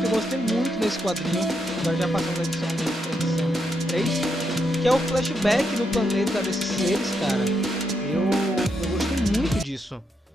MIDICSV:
0, 0, Header, 1, 4, 480
1, 0, Start_track
1, 0, Key_signature, 2, "major"
1, 0, Tempo, 340909
1, 677, Time_signature, 4, 2, 24, 8
1, 13558, End_track
2, 0, Start_track
2, 0, Title_t, "FM electric piano"
2, 0, Program_c, 0, 5
2, 0, Control_c, 0, 64, 127
2, 0, Note_on_c, 0, 54, 80
2, 0, Note_on_c, 0, 62, 75
2, 0, Note_on_c, 0, 64, 74
2, 0, Note_on_c, 0, 73, 96
2, 0, Note_on_c, 0, 76, 89
2, 634, Note_off_c, 0, 54, 0
2, 644, Note_off_c, 0, 62, 0
2, 649, Note_on_c, 0, 54, 89
2, 654, Note_off_c, 0, 64, 0
2, 662, Note_off_c, 0, 76, 0
2, 666, Note_on_c, 0, 62, 80
2, 686, Note_on_c, 0, 64, 78
2, 705, Note_off_c, 0, 73, 0
2, 705, Note_on_c, 0, 73, 95
2, 1834, Note_off_c, 0, 54, 0
2, 1843, Note_off_c, 0, 62, 0
2, 1849, Note_on_c, 0, 54, 80
2, 1853, Note_off_c, 0, 64, 0
2, 1863, Note_off_c, 0, 73, 0
2, 1869, Note_on_c, 0, 62, 73
2, 1888, Note_on_c, 0, 64, 72
2, 1907, Note_on_c, 0, 76, 90
2, 2554, Note_off_c, 0, 54, 0
2, 2565, Note_off_c, 0, 62, 0
2, 2572, Note_on_c, 0, 52, 85
2, 2574, Note_off_c, 0, 64, 0
2, 2584, Note_off_c, 0, 76, 0
2, 2590, Note_on_c, 0, 60, 78
2, 2610, Note_on_c, 0, 62, 83
2, 2616, Control_c, 0, 64, 0
2, 2628, Note_on_c, 0, 71, 98
2, 2827, Control_c, 0, 64, 127
2, 3756, Note_off_c, 0, 52, 0
2, 3765, Note_off_c, 0, 60, 0
2, 3775, Note_off_c, 0, 62, 0
2, 3784, Note_off_c, 0, 71, 0
2, 4489, Note_on_c, 0, 52, 89
2, 4508, Note_on_c, 0, 60, 80
2, 4528, Note_on_c, 0, 62, 81
2, 4545, Note_on_c, 0, 71, 97
2, 5670, Note_off_c, 0, 52, 0
2, 5684, Note_off_c, 0, 60, 0
2, 5686, Note_on_c, 0, 52, 81
2, 5694, Note_off_c, 0, 62, 0
2, 5703, Note_off_c, 0, 71, 0
2, 5706, Note_on_c, 0, 60, 75
2, 5725, Note_on_c, 0, 62, 73
2, 5744, Note_on_c, 0, 74, 87
2, 6393, Note_off_c, 0, 52, 0
2, 6403, Note_off_c, 0, 60, 0
2, 6410, Note_on_c, 0, 52, 87
2, 6412, Note_off_c, 0, 62, 0
2, 6422, Note_off_c, 0, 74, 0
2, 6429, Note_on_c, 0, 60, 83
2, 6448, Note_on_c, 0, 62, 81
2, 6465, Note_on_c, 0, 71, 97
2, 7369, Note_off_c, 0, 52, 0
2, 7379, Note_off_c, 0, 60, 0
2, 7388, Note_off_c, 0, 62, 0
2, 7397, Note_off_c, 0, 71, 0
2, 7413, Control_c, 0, 64, 0
2, 7610, Note_on_c, 0, 55, 79
2, 7629, Note_on_c, 0, 59, 73
2, 7648, Note_on_c, 0, 66, 76
2, 7666, Control_c, 0, 64, 127
2, 7667, Note_on_c, 0, 74, 91
2, 8311, Note_off_c, 0, 55, 0
2, 8325, Note_off_c, 0, 59, 0
2, 8328, Note_on_c, 0, 55, 91
2, 8334, Note_off_c, 0, 66, 0
2, 8344, Note_off_c, 0, 74, 0
2, 8348, Note_on_c, 0, 59, 81
2, 8368, Note_on_c, 0, 66, 78
2, 8386, Note_on_c, 0, 69, 97
2, 9507, Note_off_c, 0, 55, 0
2, 9524, Note_off_c, 0, 59, 0
2, 9524, Note_on_c, 0, 55, 84
2, 9534, Note_off_c, 0, 66, 0
2, 9543, Note_off_c, 0, 69, 0
2, 9545, Note_on_c, 0, 59, 77
2, 9562, Note_on_c, 0, 66, 76
2, 9581, Note_on_c, 0, 74, 88
2, 10225, Note_off_c, 0, 55, 0
2, 10242, Note_off_c, 0, 59, 0
2, 10242, Note_on_c, 0, 55, 93
2, 10251, Note_off_c, 0, 66, 0
2, 10260, Note_off_c, 0, 74, 0
2, 10261, Note_on_c, 0, 59, 80
2, 10279, Note_on_c, 0, 66, 83
2, 10299, Note_on_c, 0, 69, 95
2, 11427, Note_off_c, 0, 55, 0
2, 11440, Note_off_c, 0, 59, 0
2, 11444, Note_on_c, 0, 55, 82
2, 11450, Note_off_c, 0, 66, 0
2, 11459, Note_off_c, 0, 69, 0
2, 11463, Note_on_c, 0, 59, 77
2, 11482, Note_on_c, 0, 66, 76
2, 11502, Note_on_c, 0, 74, 92
2, 12152, Note_off_c, 0, 55, 0
2, 12161, Note_off_c, 0, 59, 0
2, 12167, Note_on_c, 0, 54, 90
2, 12171, Note_off_c, 0, 66, 0
2, 12181, Note_off_c, 0, 74, 0
2, 12186, Note_on_c, 0, 62, 82
2, 12206, Note_on_c, 0, 64, 84
2, 12215, Control_c, 0, 64, 0
2, 12224, Note_on_c, 0, 73, 100
2, 12442, Control_c, 0, 64, 127
2, 13353, Note_off_c, 0, 54, 0
2, 13363, Note_off_c, 0, 62, 0
2, 13372, Note_on_c, 0, 54, 79
2, 13373, Note_off_c, 0, 64, 0
2, 13382, Note_off_c, 0, 73, 0
2, 13390, Note_on_c, 0, 62, 75
2, 13410, Note_on_c, 0, 64, 77
2, 13427, Note_on_c, 0, 76, 94
2, 13558, Note_off_c, 0, 54, 0
2, 13558, Note_off_c, 0, 62, 0
2, 13558, Note_off_c, 0, 64, 0
2, 13558, Note_off_c, 0, 76, 0
2, 13558, End_track
3, 0, Start_track
3, 0, Title_t, "808-style bass"
3, 0, Program_c, 1, 38
3, 12196, Note_on_c, 1, 38, 100
3, 13018, Note_off_c, 1, 38, 0
3, 13038, Note_on_c, 1, 33, 78
3, 13558, Note_off_c, 1, 33, 0
3, 13558, End_track
4, 0, Start_track
4, 0, Title_t, "Drums"
4, 74, Note_on_c, 9, 40, 36
4, 74, Note_on_c, 9, 82, 55
4, 75, Note_on_c, 9, 38, 50
4, 196, Note_off_c, 9, 38, 0
4, 196, Note_off_c, 9, 82, 0
4, 196, Note_on_c, 9, 38, 120
4, 196, Note_on_c, 9, 42, 91
4, 196, Note_on_c, 9, 82, 47
4, 200, Note_on_c, 9, 51, 99
4, 202, Note_off_c, 9, 38, 0
4, 202, Note_on_c, 9, 38, 112
4, 215, Note_off_c, 9, 40, 0
4, 310, Note_off_c, 9, 38, 0
4, 310, Note_on_c, 9, 38, 37
4, 337, Note_off_c, 9, 42, 0
4, 337, Note_off_c, 9, 82, 0
4, 341, Note_off_c, 9, 51, 0
4, 437, Note_on_c, 9, 42, 70
4, 437, Note_on_c, 9, 82, 27
4, 442, Note_on_c, 9, 51, 60
4, 451, Note_off_c, 9, 38, 0
4, 578, Note_off_c, 9, 42, 0
4, 578, Note_off_c, 9, 82, 0
4, 582, Note_off_c, 9, 51, 0
4, 678, Note_on_c, 9, 42, 91
4, 678, Note_on_c, 9, 82, 50
4, 690, Note_on_c, 9, 51, 95
4, 819, Note_off_c, 9, 42, 0
4, 819, Note_off_c, 9, 82, 0
4, 831, Note_off_c, 9, 51, 0
4, 917, Note_on_c, 9, 42, 62
4, 928, Note_on_c, 9, 51, 62
4, 1058, Note_off_c, 9, 42, 0
4, 1068, Note_off_c, 9, 51, 0
4, 1153, Note_on_c, 9, 38, 113
4, 1157, Note_off_c, 9, 38, 0
4, 1157, Note_on_c, 9, 38, 122
4, 1157, Note_on_c, 9, 42, 86
4, 1157, Note_on_c, 9, 82, 46
4, 1163, Note_on_c, 9, 51, 86
4, 1272, Note_off_c, 9, 51, 0
4, 1272, Note_on_c, 9, 51, 45
4, 1298, Note_off_c, 9, 38, 0
4, 1298, Note_off_c, 9, 42, 0
4, 1298, Note_off_c, 9, 82, 0
4, 1397, Note_off_c, 9, 51, 0
4, 1397, Note_on_c, 9, 51, 70
4, 1398, Note_on_c, 9, 42, 63
4, 1398, Note_on_c, 9, 82, 26
4, 1519, Note_off_c, 9, 82, 0
4, 1519, Note_on_c, 9, 82, 56
4, 1538, Note_off_c, 9, 51, 0
4, 1539, Note_off_c, 9, 42, 0
4, 1638, Note_off_c, 9, 82, 0
4, 1638, Note_on_c, 9, 42, 95
4, 1638, Note_on_c, 9, 82, 48
4, 1652, Note_on_c, 9, 51, 82
4, 1759, Note_on_c, 9, 40, 35
4, 1765, Note_on_c, 9, 38, 37
4, 1779, Note_off_c, 9, 42, 0
4, 1779, Note_off_c, 9, 82, 0
4, 1793, Note_off_c, 9, 51, 0
4, 1878, Note_on_c, 9, 42, 64
4, 1884, Note_on_c, 9, 46, 73
4, 1900, Note_off_c, 9, 40, 0
4, 1906, Note_off_c, 9, 38, 0
4, 1999, Note_on_c, 9, 82, 56
4, 2019, Note_off_c, 9, 42, 0
4, 2025, Note_off_c, 9, 46, 0
4, 2107, Note_on_c, 9, 38, 112
4, 2110, Note_on_c, 9, 51, 89
4, 2119, Note_off_c, 9, 38, 0
4, 2119, Note_off_c, 9, 82, 0
4, 2119, Note_on_c, 9, 38, 122
4, 2119, Note_on_c, 9, 42, 89
4, 2119, Note_on_c, 9, 82, 48
4, 2241, Note_off_c, 9, 38, 0
4, 2241, Note_on_c, 9, 38, 40
4, 2251, Note_off_c, 9, 51, 0
4, 2259, Note_off_c, 9, 42, 0
4, 2259, Note_off_c, 9, 82, 0
4, 2351, Note_on_c, 9, 51, 71
4, 2359, Note_on_c, 9, 42, 65
4, 2359, Note_on_c, 9, 82, 27
4, 2368, Note_off_c, 9, 38, 0
4, 2368, Note_on_c, 9, 38, 54
4, 2491, Note_off_c, 9, 51, 0
4, 2493, Note_off_c, 9, 38, 0
4, 2493, Note_on_c, 9, 38, 46
4, 2500, Note_off_c, 9, 42, 0
4, 2500, Note_off_c, 9, 82, 0
4, 2597, Note_on_c, 9, 51, 95
4, 2598, Note_on_c, 9, 42, 93
4, 2598, Note_on_c, 9, 82, 50
4, 2634, Note_off_c, 9, 38, 0
4, 2738, Note_off_c, 9, 51, 0
4, 2739, Note_off_c, 9, 42, 0
4, 2739, Note_off_c, 9, 82, 0
4, 2838, Note_on_c, 9, 42, 63
4, 2854, Note_on_c, 9, 51, 68
4, 2978, Note_off_c, 9, 42, 0
4, 2995, Note_off_c, 9, 51, 0
4, 3069, Note_on_c, 9, 51, 85
4, 3076, Note_on_c, 9, 38, 118
4, 3079, Note_off_c, 9, 38, 0
4, 3079, Note_on_c, 9, 38, 125
4, 3079, Note_on_c, 9, 42, 90
4, 3079, Note_on_c, 9, 82, 47
4, 3210, Note_off_c, 9, 51, 0
4, 3220, Note_off_c, 9, 38, 0
4, 3220, Note_off_c, 9, 42, 0
4, 3220, Note_off_c, 9, 82, 0
4, 3313, Note_on_c, 9, 51, 70
4, 3321, Note_on_c, 9, 42, 61
4, 3321, Note_on_c, 9, 82, 27
4, 3439, Note_off_c, 9, 82, 0
4, 3439, Note_on_c, 9, 82, 58
4, 3454, Note_off_c, 9, 51, 0
4, 3461, Note_off_c, 9, 42, 0
4, 3559, Note_off_c, 9, 82, 0
4, 3559, Note_on_c, 9, 42, 89
4, 3559, Note_on_c, 9, 82, 49
4, 3563, Note_on_c, 9, 51, 82
4, 3684, Note_on_c, 9, 38, 43
4, 3700, Note_off_c, 9, 42, 0
4, 3700, Note_off_c, 9, 82, 0
4, 3704, Note_off_c, 9, 51, 0
4, 3798, Note_on_c, 9, 42, 63
4, 3798, Note_on_c, 9, 82, 27
4, 3801, Note_on_c, 9, 51, 60
4, 3825, Note_off_c, 9, 38, 0
4, 3918, Note_off_c, 9, 82, 0
4, 3918, Note_on_c, 9, 40, 35
4, 3918, Note_on_c, 9, 82, 56
4, 3921, Note_on_c, 9, 38, 46
4, 3939, Note_off_c, 9, 42, 0
4, 3941, Note_off_c, 9, 51, 0
4, 4032, Note_off_c, 9, 38, 0
4, 4032, Note_on_c, 9, 38, 120
4, 4038, Note_off_c, 9, 38, 0
4, 4038, Note_off_c, 9, 82, 0
4, 4038, Note_on_c, 9, 38, 120
4, 4038, Note_on_c, 9, 42, 90
4, 4038, Note_on_c, 9, 82, 50
4, 4050, Note_on_c, 9, 51, 90
4, 4059, Note_off_c, 9, 40, 0
4, 4159, Note_off_c, 9, 38, 0
4, 4159, Note_on_c, 9, 38, 35
4, 4179, Note_off_c, 9, 42, 0
4, 4179, Note_off_c, 9, 82, 0
4, 4191, Note_off_c, 9, 51, 0
4, 4269, Note_on_c, 9, 51, 69
4, 4278, Note_on_c, 9, 42, 65
4, 4278, Note_on_c, 9, 82, 27
4, 4299, Note_off_c, 9, 38, 0
4, 4399, Note_on_c, 9, 40, 57
4, 4409, Note_off_c, 9, 51, 0
4, 4419, Note_off_c, 9, 42, 0
4, 4419, Note_off_c, 9, 82, 0
4, 4512, Note_on_c, 9, 51, 94
4, 4520, Note_on_c, 9, 42, 92
4, 4520, Note_on_c, 9, 82, 52
4, 4540, Note_off_c, 9, 40, 0
4, 4653, Note_off_c, 9, 51, 0
4, 4661, Note_off_c, 9, 42, 0
4, 4661, Note_off_c, 9, 82, 0
4, 4759, Note_on_c, 9, 42, 63
4, 4773, Note_on_c, 9, 51, 63
4, 4900, Note_off_c, 9, 42, 0
4, 4914, Note_off_c, 9, 51, 0
4, 4993, Note_on_c, 9, 51, 80
4, 4999, Note_on_c, 9, 38, 119
4, 4999, Note_on_c, 9, 42, 86
4, 4999, Note_on_c, 9, 82, 48
4, 5000, Note_off_c, 9, 38, 0
4, 5000, Note_on_c, 9, 38, 110
4, 5127, Note_off_c, 9, 51, 0
4, 5127, Note_on_c, 9, 51, 41
4, 5139, Note_off_c, 9, 42, 0
4, 5139, Note_off_c, 9, 82, 0
4, 5141, Note_off_c, 9, 38, 0
4, 5235, Note_off_c, 9, 51, 0
4, 5235, Note_on_c, 9, 51, 67
4, 5238, Note_on_c, 9, 42, 64
4, 5238, Note_on_c, 9, 82, 28
4, 5359, Note_off_c, 9, 82, 0
4, 5359, Note_on_c, 9, 82, 60
4, 5376, Note_off_c, 9, 51, 0
4, 5379, Note_off_c, 9, 42, 0
4, 5479, Note_off_c, 9, 82, 0
4, 5479, Note_on_c, 9, 42, 93
4, 5479, Note_on_c, 9, 51, 91
4, 5479, Note_on_c, 9, 82, 53
4, 5598, Note_on_c, 9, 38, 41
4, 5600, Note_on_c, 9, 40, 33
4, 5620, Note_off_c, 9, 42, 0
4, 5620, Note_off_c, 9, 51, 0
4, 5620, Note_off_c, 9, 82, 0
4, 5710, Note_on_c, 9, 46, 82
4, 5720, Note_on_c, 9, 42, 63
4, 5738, Note_off_c, 9, 38, 0
4, 5741, Note_off_c, 9, 40, 0
4, 5842, Note_on_c, 9, 82, 59
4, 5851, Note_off_c, 9, 46, 0
4, 5861, Note_off_c, 9, 42, 0
4, 5953, Note_on_c, 9, 51, 93
4, 5958, Note_on_c, 9, 38, 121
4, 5960, Note_off_c, 9, 38, 0
4, 5960, Note_off_c, 9, 82, 0
4, 5960, Note_on_c, 9, 38, 121
4, 5960, Note_on_c, 9, 42, 92
4, 5960, Note_on_c, 9, 82, 50
4, 6082, Note_off_c, 9, 38, 0
4, 6082, Note_on_c, 9, 38, 44
4, 6094, Note_off_c, 9, 51, 0
4, 6101, Note_off_c, 9, 42, 0
4, 6101, Note_off_c, 9, 82, 0
4, 6196, Note_off_c, 9, 38, 0
4, 6196, Note_on_c, 9, 38, 49
4, 6196, Note_on_c, 9, 51, 61
4, 6201, Note_on_c, 9, 42, 64
4, 6201, Note_on_c, 9, 82, 29
4, 6311, Note_off_c, 9, 38, 0
4, 6311, Note_on_c, 9, 38, 49
4, 6337, Note_off_c, 9, 51, 0
4, 6342, Note_off_c, 9, 42, 0
4, 6342, Note_off_c, 9, 82, 0
4, 6434, Note_on_c, 9, 51, 94
4, 6440, Note_on_c, 9, 42, 97
4, 6440, Note_on_c, 9, 82, 52
4, 6451, Note_off_c, 9, 38, 0
4, 6575, Note_off_c, 9, 51, 0
4, 6581, Note_off_c, 9, 42, 0
4, 6581, Note_off_c, 9, 82, 0
4, 6673, Note_on_c, 9, 51, 76
4, 6678, Note_on_c, 9, 42, 65
4, 6814, Note_off_c, 9, 51, 0
4, 6819, Note_off_c, 9, 42, 0
4, 6918, Note_on_c, 9, 38, 110
4, 6918, Note_on_c, 9, 42, 94
4, 6918, Note_on_c, 9, 82, 51
4, 6920, Note_on_c, 9, 51, 81
4, 7059, Note_off_c, 9, 38, 0
4, 7059, Note_off_c, 9, 42, 0
4, 7059, Note_off_c, 9, 82, 0
4, 7060, Note_off_c, 9, 51, 0
4, 7155, Note_on_c, 9, 42, 64
4, 7155, Note_on_c, 9, 82, 28
4, 7160, Note_on_c, 9, 51, 68
4, 7276, Note_off_c, 9, 82, 0
4, 7276, Note_on_c, 9, 82, 62
4, 7295, Note_off_c, 9, 42, 0
4, 7300, Note_off_c, 9, 51, 0
4, 7395, Note_off_c, 9, 82, 0
4, 7395, Note_on_c, 9, 42, 93
4, 7395, Note_on_c, 9, 82, 52
4, 7407, Note_on_c, 9, 51, 90
4, 7525, Note_on_c, 9, 38, 45
4, 7536, Note_off_c, 9, 42, 0
4, 7536, Note_off_c, 9, 82, 0
4, 7548, Note_off_c, 9, 51, 0
4, 7633, Note_on_c, 9, 51, 65
4, 7635, Note_on_c, 9, 42, 65
4, 7666, Note_off_c, 9, 38, 0
4, 7756, Note_on_c, 9, 40, 35
4, 7756, Note_on_c, 9, 82, 60
4, 7760, Note_on_c, 9, 38, 57
4, 7774, Note_off_c, 9, 51, 0
4, 7776, Note_off_c, 9, 42, 0
4, 7875, Note_off_c, 9, 38, 0
4, 7875, Note_off_c, 9, 82, 0
4, 7875, Note_on_c, 9, 38, 117
4, 7875, Note_on_c, 9, 42, 92
4, 7875, Note_on_c, 9, 82, 52
4, 7876, Note_on_c, 9, 51, 93
4, 7884, Note_off_c, 9, 38, 0
4, 7884, Note_on_c, 9, 38, 106
4, 7897, Note_off_c, 9, 40, 0
4, 7994, Note_off_c, 9, 38, 0
4, 7994, Note_on_c, 9, 38, 42
4, 8016, Note_off_c, 9, 42, 0
4, 8016, Note_off_c, 9, 82, 0
4, 8017, Note_off_c, 9, 51, 0
4, 8114, Note_on_c, 9, 42, 68
4, 8114, Note_on_c, 9, 82, 29
4, 8125, Note_on_c, 9, 51, 63
4, 8134, Note_off_c, 9, 38, 0
4, 8255, Note_off_c, 9, 42, 0
4, 8255, Note_off_c, 9, 82, 0
4, 8266, Note_off_c, 9, 51, 0
4, 8352, Note_on_c, 9, 51, 82
4, 8354, Note_on_c, 9, 42, 100
4, 8354, Note_on_c, 9, 82, 56
4, 8493, Note_off_c, 9, 51, 0
4, 8495, Note_off_c, 9, 42, 0
4, 8495, Note_off_c, 9, 82, 0
4, 8592, Note_on_c, 9, 42, 71
4, 8601, Note_on_c, 9, 51, 65
4, 8733, Note_off_c, 9, 42, 0
4, 8742, Note_off_c, 9, 51, 0
4, 8831, Note_on_c, 9, 38, 113
4, 8831, Note_on_c, 9, 42, 97
4, 8831, Note_on_c, 9, 82, 52
4, 8834, Note_on_c, 9, 51, 89
4, 8837, Note_off_c, 9, 38, 0
4, 8837, Note_on_c, 9, 38, 110
4, 8950, Note_off_c, 9, 51, 0
4, 8950, Note_on_c, 9, 51, 46
4, 8972, Note_off_c, 9, 42, 0
4, 8972, Note_off_c, 9, 82, 0
4, 8978, Note_off_c, 9, 38, 0
4, 9072, Note_on_c, 9, 42, 65
4, 9072, Note_on_c, 9, 82, 28
4, 9080, Note_off_c, 9, 51, 0
4, 9080, Note_on_c, 9, 51, 70
4, 9192, Note_off_c, 9, 82, 0
4, 9192, Note_on_c, 9, 82, 62
4, 9213, Note_off_c, 9, 42, 0
4, 9220, Note_off_c, 9, 51, 0
4, 9311, Note_off_c, 9, 82, 0
4, 9311, Note_on_c, 9, 42, 101
4, 9311, Note_on_c, 9, 82, 53
4, 9313, Note_on_c, 9, 51, 92
4, 9431, Note_on_c, 9, 40, 34
4, 9436, Note_on_c, 9, 38, 38
4, 9452, Note_off_c, 9, 42, 0
4, 9452, Note_off_c, 9, 82, 0
4, 9454, Note_off_c, 9, 51, 0
4, 9549, Note_on_c, 9, 46, 77
4, 9550, Note_on_c, 9, 42, 71
4, 9572, Note_off_c, 9, 40, 0
4, 9577, Note_off_c, 9, 38, 0
4, 9672, Note_on_c, 9, 82, 64
4, 9690, Note_off_c, 9, 46, 0
4, 9691, Note_off_c, 9, 42, 0
4, 9783, Note_on_c, 9, 38, 121
4, 9793, Note_off_c, 9, 38, 0
4, 9793, Note_off_c, 9, 82, 0
4, 9793, Note_on_c, 9, 38, 115
4, 9793, Note_on_c, 9, 42, 99
4, 9793, Note_on_c, 9, 82, 53
4, 9798, Note_on_c, 9, 51, 96
4, 9930, Note_off_c, 9, 38, 0
4, 9930, Note_on_c, 9, 38, 45
4, 9934, Note_off_c, 9, 42, 0
4, 9934, Note_off_c, 9, 82, 0
4, 9939, Note_off_c, 9, 51, 0
4, 10033, Note_on_c, 9, 51, 67
4, 10035, Note_on_c, 9, 42, 71
4, 10035, Note_on_c, 9, 82, 30
4, 10040, Note_off_c, 9, 38, 0
4, 10040, Note_on_c, 9, 38, 53
4, 10152, Note_off_c, 9, 38, 0
4, 10152, Note_on_c, 9, 38, 53
4, 10173, Note_off_c, 9, 51, 0
4, 10175, Note_off_c, 9, 42, 0
4, 10175, Note_off_c, 9, 82, 0
4, 10275, Note_on_c, 9, 42, 104
4, 10275, Note_on_c, 9, 82, 55
4, 10277, Note_on_c, 9, 51, 100
4, 10293, Note_off_c, 9, 38, 0
4, 10415, Note_off_c, 9, 42, 0
4, 10415, Note_off_c, 9, 82, 0
4, 10418, Note_off_c, 9, 51, 0
4, 10515, Note_on_c, 9, 42, 73
4, 10515, Note_on_c, 9, 51, 65
4, 10655, Note_off_c, 9, 42, 0
4, 10655, Note_off_c, 9, 51, 0
4, 10754, Note_on_c, 9, 38, 117
4, 10754, Note_on_c, 9, 42, 97
4, 10754, Note_on_c, 9, 82, 52
4, 10755, Note_on_c, 9, 51, 93
4, 10768, Note_off_c, 9, 38, 0
4, 10768, Note_on_c, 9, 38, 122
4, 10895, Note_off_c, 9, 42, 0
4, 10895, Note_off_c, 9, 51, 0
4, 10895, Note_off_c, 9, 82, 0
4, 10909, Note_off_c, 9, 38, 0
4, 10994, Note_on_c, 9, 42, 69
4, 10994, Note_on_c, 9, 51, 69
4, 10994, Note_on_c, 9, 82, 29
4, 11115, Note_off_c, 9, 82, 0
4, 11115, Note_on_c, 9, 40, 34
4, 11115, Note_on_c, 9, 82, 62
4, 11135, Note_off_c, 9, 42, 0
4, 11135, Note_off_c, 9, 51, 0
4, 11256, Note_off_c, 9, 40, 0
4, 11256, Note_off_c, 9, 82, 0
4, 11714, Note_on_c, 9, 38, 112
4, 11855, Note_off_c, 9, 38, 0
4, 12075, Note_on_c, 9, 38, 84
4, 12190, Note_on_c, 9, 51, 92
4, 12197, Note_on_c, 9, 36, 120
4, 12197, Note_on_c, 9, 42, 106
4, 12197, Note_on_c, 9, 49, 108
4, 12197, Note_on_c, 9, 82, 52
4, 12216, Note_off_c, 9, 38, 0
4, 12331, Note_off_c, 9, 51, 0
4, 12338, Note_off_c, 9, 36, 0
4, 12338, Note_off_c, 9, 42, 0
4, 12338, Note_off_c, 9, 49, 0
4, 12338, Note_off_c, 9, 82, 0
4, 12438, Note_on_c, 9, 51, 71
4, 12439, Note_on_c, 9, 42, 71
4, 12579, Note_off_c, 9, 42, 0
4, 12579, Note_off_c, 9, 51, 0
4, 12671, Note_on_c, 9, 38, 111
4, 12676, Note_on_c, 9, 51, 84
4, 12679, Note_off_c, 9, 38, 0
4, 12679, Note_on_c, 9, 38, 119
4, 12679, Note_on_c, 9, 42, 98
4, 12679, Note_on_c, 9, 82, 51
4, 12793, Note_off_c, 9, 51, 0
4, 12793, Note_on_c, 9, 51, 45
4, 12820, Note_off_c, 9, 38, 0
4, 12820, Note_off_c, 9, 42, 0
4, 12820, Note_off_c, 9, 82, 0
4, 12918, Note_on_c, 9, 42, 68
4, 12918, Note_on_c, 9, 82, 28
4, 12919, Note_off_c, 9, 51, 0
4, 12919, Note_on_c, 9, 51, 66
4, 13039, Note_off_c, 9, 82, 0
4, 13039, Note_on_c, 9, 82, 61
4, 13059, Note_off_c, 9, 42, 0
4, 13059, Note_off_c, 9, 51, 0
4, 13149, Note_on_c, 9, 51, 83
4, 13161, Note_off_c, 9, 82, 0
4, 13161, Note_on_c, 9, 42, 99
4, 13161, Note_on_c, 9, 82, 51
4, 13290, Note_off_c, 9, 51, 0
4, 13293, Note_on_c, 9, 38, 42
4, 13302, Note_off_c, 9, 42, 0
4, 13302, Note_off_c, 9, 82, 0
4, 13399, Note_on_c, 9, 36, 109
4, 13400, Note_on_c, 9, 42, 70
4, 13409, Note_on_c, 9, 46, 84
4, 13434, Note_off_c, 9, 38, 0
4, 13540, Note_off_c, 9, 36, 0
4, 13541, Note_off_c, 9, 42, 0
4, 13550, Note_off_c, 9, 46, 0
4, 13558, End_track
0, 0, End_of_file